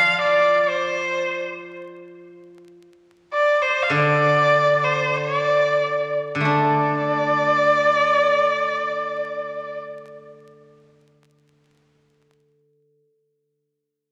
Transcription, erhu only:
Already playing: F5
0.21 D5
0.70 C5
3.33 D5
3.62 C5
3.83 F5
3.91 D5
4.84 C5
5.17 C#5
5.38 D5
6.47 D5

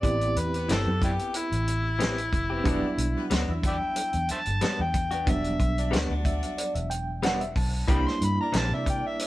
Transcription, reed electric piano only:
0.03 B3 C4 E4 G4
2.64 F#3 G3 B3 D4
5.26 F#3 G3 B3 D4
6.25 E5
6.58 D5
6.75 E5
6.90 G5
7.24 F#5
7.41 E5
7.57 A5
7.88 G3 A#3 D4 E4

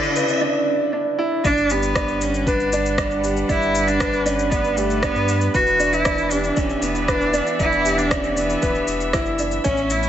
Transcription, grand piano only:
Already playing: D4 E4 B4 D5
0.16 B4
0.41 D4
0.93 D4
1.19 E4
1.45 D4
1.71 G4
1.96 D4
2.47 B4
2.73 D4
2.98 D4
3.23 G4
3.49 D4
4.01 B4
4.26 D4
4.51 D4
4.77 G4
5.03 D4
5.54 B4
5.80 D4
6.06 D4
6.31 G4
6.56 D4
7.08 B4
7.33 D4
7.59 D4
7.85 G4
8.11 D4
8.62 B4
9.14 E4
9.39 D4
9.64 C#4

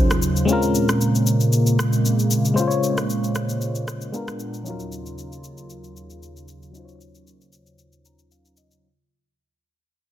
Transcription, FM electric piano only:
Already playing: F#3 C#4 D#4 F4 G#4 C5
0.45 G#3 C4 C#4
0.51 F4 A#4
2.54 G#3 C#4 C5
2.59 F4 C5
2.67 C#5
4.12 G#3 B3 D4 F4 A#4
4.63 F3 C#4 D#4
4.68 F#3 F4 A#4
6.71 F#3 C#4 D#4
6.77 F4 C5
6.85 C#5
8.05 A#5
8.31 F5
8.58 D#5

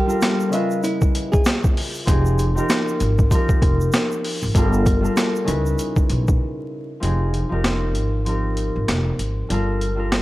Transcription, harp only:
Already playing: C4
0.06 G3 D4 F4 A4
0.10 A#4
0.49 C#3 C#4 D#5 E5
0.53 B4
2.05 F3 C4 D#4 G4
2.09 G#4
2.54 F3 C4 D#4 G4
2.59 A#4
3.30 F3 C4 D#4 G4
3.34 A#4
4.54 G3 D4 F4 A4
4.58 A#4
5.00 G3 D4 F4 A4
5.04 A#4
5.44 C#3 C#4 D#4 E4
5.48 B4
7.00 F3 C4 D#4 G4
7.04 G#4
7.49 F3 C4 D#4 G4
7.53 A#4
8.25 F3 C4 D#4 G4
8.29 A#4
9.49 G3 D4 F4 A4
9.53 A#4
9.95 G3 D4 F4 A4
9.99 A#4

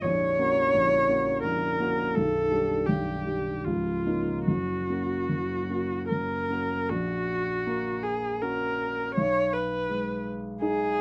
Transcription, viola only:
0.02 C#5
1.43 A#4
2.15 A4
2.86 G4
3.64 F4
4.47 F#4
6.09 A#4
6.89 F#4
8.03 G#4
8.41 A#4
9.15 C#5
9.53 B4
10.62 G#4

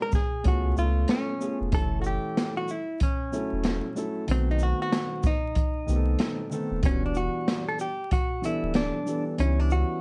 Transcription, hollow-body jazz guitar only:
0.02 A#4
0.15 G#4
0.48 F#4
0.79 F4
1.10 C#4
1.75 A4
2.02 F#4
2.07 G4
2.57 F#4
2.71 E4
3.03 C#4
4.31 C4
4.51 D#4
4.63 F#4
4.82 F#4
5.27 D#4
6.86 C#4
7.06 D4
7.17 F#4
7.68 A4
7.81 G4
8.13 F#4
8.45 E4
8.76 D4
9.40 C#4
9.60 D4
9.72 F#4

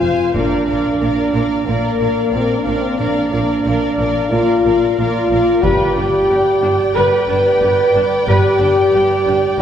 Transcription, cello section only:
0.02 F2
0.35 A#2
0.68 A#2
1.01 A#2
1.34 A#2
1.67 A#2
2.00 A#2
2.33 A#2
2.66 A#2
2.99 A#2
3.32 A#2
3.65 A#2
3.99 A#2
4.31 A#2
4.65 A#2
4.98 A#2
5.31 A#2
5.64 G2
5.97 G2
6.30 G2
6.63 G2
6.96 G2
7.29 G2
7.62 G2
7.95 G2
8.28 G2
8.60 G2
8.94 G2
9.26 G2

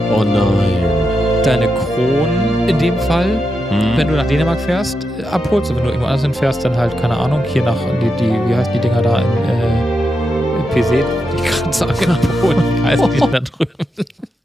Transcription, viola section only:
0.00 D4
0.26 D4
0.52 D4
0.79 F4
1.87 F4
2.96 F4
4.12 G4
5.25 D#4
5.52 G4
5.81 D#4
6.09 G4
6.36 C4
6.62 F4
6.90 C4
7.19 F4
7.48 C4
7.75 D4
8.03 C4
8.29 D4
8.55 A#3
8.83 D4
9.10 A#3
9.36 D4
9.62 G4
10.69 F4
11.25 F4
11.83 F4

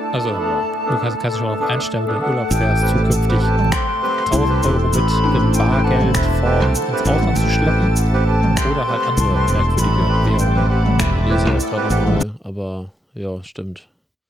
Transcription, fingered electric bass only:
2.51 A1
4.33 C2
4.63 E1
4.93 A1
6.15 E1
6.62 C2
7.05 A1
7.36 A1
9.17 C2
9.48 E1
9.78 A1
11.00 E1
11.47 C2
11.90 A1

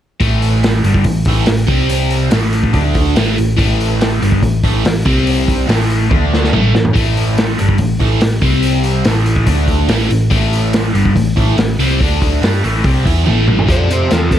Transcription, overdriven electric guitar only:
0.20 A2 E3 A3
0.85 G2 D3 G3
1.05 A2 E3
1.27 A2 E3 A3
1.47 A2 E3
1.67 C3 G3 C4
2.31 A2 E3 A3
2.73 D3 A3 D4
3.16 A2 E3 A3
3.37 A2 E3
3.56 A2 E3 A3
4.21 G2 D3 G3
4.42 A2 E3
4.63 A2 E3 A3
4.84 A2 E3
5.05 C3 G3 C4
5.67 A2 E3 A3
6.10 D3 A3 D4
6.52 A2 E3 A3
6.74 A2 E3
6.93 A2 E3 A3
7.58 G2 D3 G3
7.79 A2 E3
8.00 A2 E3 A3
8.21 A2 E3
8.42 C3 G3 C4
9.06 A2 E3 A3
9.47 D3 A3 D4
9.88 A2 E3 A3
10.09 A2 E3
10.30 A2 E3 A3
10.94 G2 D3 G3
11.15 A2 E3
11.36 A2 E3 A3
11.57 A2 E3
11.80 C3 G3 C4
12.01 D3 A3 D4
12.42 G3 D4 G4
12.63 A2 E3 A3
12.85 C3 G3 C4
13.05 E3 B3 E4
13.25 A2 E3 A3
13.66 F2 C3 F3
13.88 F2 C3 F3
14.09 F2 C3 F3
14.30 F2 C3 F3

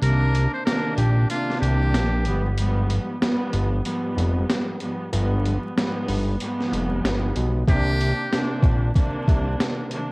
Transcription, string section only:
0.01 C3 D#3 A#3 D4
0.65 C3 D#3 A#3 D4
1.29 C3 D#3 A#3 D4
2.24 G#2 F3 G3 B3
2.57 G#2 F3 G3 B3
3.20 G#2 F3 G3 B3
3.83 G#2 F3 G3 B3
4.80 G#2 F3 G3 B3
5.11 G#2 F3 G3 B3
5.75 G#2 F3 G3 B3
6.39 G#2 F3 G3 B3
7.66 C3 D#3 A#3 D4
8.31 C3 D#3 A#3 D4
8.94 C3 D#3 A#3 D4
9.90 C3 D#3 A#3 D4

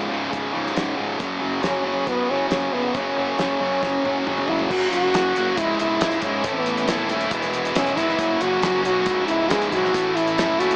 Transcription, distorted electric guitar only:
Already playing: C#3
0.10 C#2 G#2 C#3
0.31 C#2 G#2 C#3
0.53 C#2 G#2 C#3
0.75 C#2 G#2 C#3
0.96 C#2 G#2 C#3
1.19 F#2 C#3 F#3
1.40 F#2 C#3 F#3
1.62 F#2 C#3 F#3
1.84 F#2 C#3 F#3
2.07 F#2 C#3 F#3
2.29 F#2 C#3 F#3
2.51 F#2 C#3 F#3
2.74 F#2 C#3 F#3
2.96 F#2 C#3 F#3
3.17 F#2 C#3 F#3
3.39 F#2 C#3 F#3
3.60 F#2 C#3 F#3
3.82 F#2 C#3 F#3
4.05 F#2 C#3 F#3
4.27 F#2 C#3 F#3
4.50 F#2 C#3 F#3
4.70 F#2 C#3 F#3 A#3 C#4 F#4
5.15 F#3 A#3 C#4 F#4
5.38 F#3 A#3 C#4 F#4
5.59 C#2 G#2 C#3 G#3 E4
6.02 G#2 C#3 G#3 E4
6.25 C#3 G#3 E4
6.45 A2 E3 A3 C#4 E4 A4
6.88 A3 C#4 E4 A4
7.10 A3 C#4 E4 A4
7.32 E2 B2 E3 G#3 B3 E4
7.75 E3 G#3 B3 E4
7.98 E3 G#3 B3 E4
8.19 F#2 C#3 F#3 A#3 C#4 F#4
8.64 F#3 A#3 C#4 F#4
8.85 F#3 A#3 C#4 F#4
9.06 C#2 G#2 C#3 G#3 E4
9.49 G#2 C#3 G#3 E4
9.71 C#3 G#3 E4
9.94 A2 E3 A3 C#4 E4 A4
10.37 A3 C#4 E4 A4
10.59 A3 C#4 E4 A4

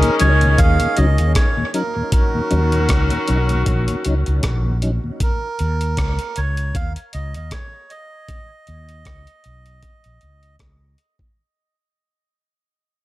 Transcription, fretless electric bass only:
0.21 C#2
0.59 D#2
0.98 C#2
1.20 D#2
2.52 D#2
2.90 C#2
3.30 B1
3.67 A#1
4.06 C#2
4.28 C#2
4.44 A#1
5.60 D#2
5.98 C#2
6.38 C#2
7.15 C#2
8.69 D#2
9.07 C#2
9.46 B1
10.06 A#1
10.23 C#2
10.61 C#2

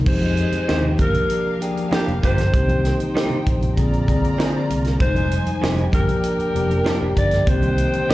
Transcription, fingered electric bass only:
0.07 F2
0.54 muted fingered electric bass stroke
0.69 D#2
1.00 G1
2.08 F1
2.24 G1
2.54 C2
3.01 muted fingered electric bass stroke
3.47 A#1
3.78 A#1
4.09 C2
4.70 C2
5.01 F1
5.48 muted fingered electric bass stroke
5.63 F1
5.94 G1
6.39 muted fingered electric bass stroke
6.55 F1
7.01 F1
7.17 G1
7.47 C2
7.95 muted fingered electric bass stroke
8.09 C2

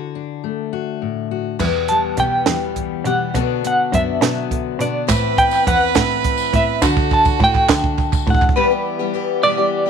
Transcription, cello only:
1.60 E2
2.18 B2
2.47 E2
3.05 B2
3.35 B2
3.93 F#2
4.22 B2
4.79 B2
5.09 A2
5.67 E2
5.96 A2
6.53 A2
6.82 D3
7.40 A2
7.69 D3
8.27 A2

